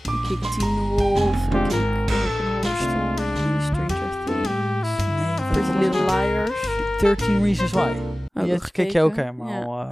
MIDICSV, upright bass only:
0, 0, Header, 1, 3, 480
1, 0, Start_track
1, 0, Key_signature, -2, "major"
1, 0, Tempo, 549451
1, 45, Time_signature, 4, 2, 24, 8
1, 7235, End_track
2, 0, Start_track
2, 0, Title_t, "Upright bass"
2, 0, Program_c, 0, 32
2, 42, Note_on_c, 0, 34, 88
2, 508, Note_off_c, 0, 34, 0
2, 521, Note_on_c, 0, 31, 99
2, 987, Note_off_c, 0, 31, 0
2, 1006, Note_on_c, 0, 29, 93
2, 1469, Note_off_c, 0, 29, 0
2, 1489, Note_on_c, 0, 32, 96
2, 1951, Note_off_c, 0, 32, 0
2, 1969, Note_on_c, 0, 34, 80
2, 2431, Note_off_c, 0, 34, 0
2, 2443, Note_on_c, 0, 36, 87
2, 2908, Note_off_c, 0, 36, 0
2, 2921, Note_on_c, 0, 38, 77
2, 3387, Note_off_c, 0, 38, 0
2, 3400, Note_on_c, 0, 41, 91
2, 3866, Note_off_c, 0, 41, 0
2, 3873, Note_on_c, 0, 45, 77
2, 4342, Note_off_c, 0, 45, 0
2, 4354, Note_on_c, 0, 43, 91
2, 4823, Note_off_c, 0, 43, 0
2, 4831, Note_on_c, 0, 39, 87
2, 5144, Note_off_c, 0, 39, 0
2, 5305, Note_on_c, 0, 36, 85
2, 5621, Note_off_c, 0, 36, 0
2, 5791, Note_on_c, 0, 31, 84
2, 6262, Note_off_c, 0, 31, 0
2, 6274, Note_on_c, 0, 34, 93
2, 6743, Note_off_c, 0, 34, 0
2, 6755, Note_on_c, 0, 36, 83
2, 7224, Note_off_c, 0, 36, 0
2, 7235, End_track
3, 0, Start_track
3, 0, Title_t, "Muted upright bass strokes"
3, 5168, Note_on_c, 9, 29, 37
3, 5256, Note_off_c, 9, 29, 0
3, 5640, Note_on_c, 9, 29, 41
3, 5727, Note_off_c, 9, 29, 0
3, 7235, End_track
0, 0, End_of_file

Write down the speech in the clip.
Ik keek Teen Wolf, ik keek American Horror Story, Stranger Things, Nee, Pretty Little nou? Liars. 13 Reasons Why. Ook keek je ook helemaal, Ja, eh.